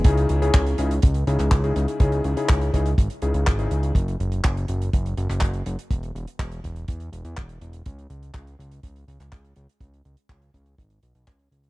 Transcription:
<<
  \new Staff \with { instrumentName = "Electric grand piano" } { \time 4/4 \key cis \minor \tempo 4 = 123 <cis cis' dis' e' gis'>8. <cis cis' dis' e' gis'>8. <cis cis' dis' e' gis'>16 r8. <cis cis' dis' e' gis'>8. <cis cis' dis' e' gis'>8. | <cis cis' dis' e' gis'>8. <cis cis' dis' e' gis'>8. <cis cis' dis' e' gis'>16 r8. <cis cis' dis' e' gis'>8. <cis cis' dis' e' gis'>8. | r1 | r1 |
r1 | r1 | }
  \new Staff \with { instrumentName = "Analog synth bass" } { \clef bass \time 4/4 \key cis \minor cis,8 cis,8 cis,8 cis,8 cis,8 cis,16 cis,16 cis,8 cis,16 r16 | cis,8 cis,16 r16 cis,8 cis,8 gis,,16 r16 cis,16 cis,16 gis,,8 cis,8 | fis,,8 fis,,8 fis,,8 fis,,8 fis,,8 fis,,16 fis,,16 fis,,8 fis,,16 r16 | e,,8 e,,16 r16 e,,8 e,,8 e,8 e,,16 e,16 e,,8 e,,8 |
cis,8 cis,8 cis,8 cis,8 cis,8 cis,16 cis,16 cis,8 cis,16 r16 | cis,8 cis,16 r16 cis,8 cis,8 gis,,8 b,,16 b,,16 cis,8 cis,8 | }
  \new DrumStaff \with { instrumentName = "Drums" } \drummode { \time 4/4 <hh bd>16 hh16 hh16 hh16 <hc hh bd>16 hh16 hh16 hh16 <hh bd>16 hh16 hh16 <hc hh>16 <hc hh bd>16 hh16 hh16 hh16 | <hh bd>16 hh16 hh16 hh16 <hc hh bd>16 hh16 <hh bd>16 hh16 <hh bd>16 hh16 hh16 hh16 <hc hh bd>16 hh16 hh16 hh16 | <hh bd>16 hh16 hh16 hh16 <hc hh bd>16 hh16 hh16 hh16 <hh bd>16 hh16 hh16 <hc hh>16 <hc hh bd>16 hh16 hh16 hh16 | <hh bd>16 hh16 hh16 hh16 <hc hh bd>16 hh16 <hh bd>16 hh16 <hh bd>16 hh16 hh16 hh16 <hc hh bd>16 hh16 hh16 hh16 |
<hh bd>16 hh16 hh16 hh16 <hc hh bd>16 hh16 hh16 hh16 <hh bd>16 hh16 hh16 <hc hh>16 <hc hh bd>16 hh16 hh16 hh16 | <hh bd>16 hh16 hh16 hh16 <hc hh bd>16 hh16 <hh bd>16 hh16 <hh bd>16 hh16 hh16 hh16 <hc hh bd>16 hh16 hh16 hh16 | }
>>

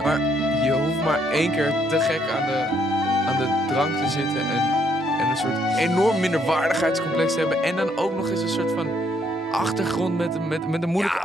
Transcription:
<<
  \new Staff \with { instrumentName = "Violin section" } { \time 4/4 \key d \major \tempo 4 = 88 e''4. d''8 e''4. fis''8 | g''4. fis''8 g''4. a''8 | fis''4 e''4 cis''4. b'8 | b'4 a'2 r4 | }
  \new Staff \with { instrumentName = "Cello" } { \time 4/4 \key d \major d'4 e'8 fis'8 d'8 e'8 fis'8 d'8 | e'8 fis'8 e'8 d'4. e'8 d'8 | cis'8 b8 cis'4 fis'8 e'8 cis'8 d'8 | e'2.~ e'8 r8 | }
  \new Staff \with { instrumentName = "Grand piano" } { \time 4/4 \key d \major d,8 a8 e''8 fis''8 a,8 a8 e''8 fis''8 | g,8 b8 e''8 g'8 d8 b8 e''8 g''8 | a,8 b8 e''8 b'8 e8 b8 e''8 b'8 | a,8 cis'8 e''8 fis''8 a,8 cis'8 e''8 fis''8 | }
>>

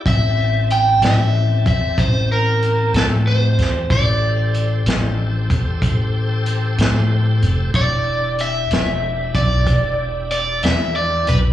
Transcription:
<<
  \new Staff \with { instrumentName = "Overdriven electric guitar" } { \time 12/8 \key a \dorian \tempo 4. = 62 e''4 g''8 e''4 e''8 c''8 ais'4 a'8 c''4 | d''2 r1 | d''4 e''4. d''4. d''8 e''8 d''8 b'8 | }
  \new Staff \with { instrumentName = "Tonewheel organ" } { \time 12/8 \key a \dorian <c' g' a''>1. | <g' a' c''>1. | <d' e' g'>1. | }
  \new Staff \with { instrumentName = "Upright bass" } { \clef bass \time 12/8 \key a \dorian a,,4. a,,4 e,8 a,,4. a,4 e,8 | a,,4. a,,4 e,8 a,,4. a,4 f,,8 | e,,4. e,,4 b,,8 e,,4. e,4 b,,8 | }
  \new DrumStaff \with { instrumentName = "Drums" } \drummode { \time 12/8 <hh bd>4 hh8 <hh sn>4 <hh bd>8 <hh bd>4 hh8 <hh sn>4 <hh sn>8 | <hh bd>4 hh8 <hh sn>4 <hh bd>8 <hh bd>4 hh8 <hh sn>4 hh8 | <hh bd>4 hh8 <hh sn>4 <hh bd>8 <hh bd>4 hh8 <hh sn>4 hh8 | }
>>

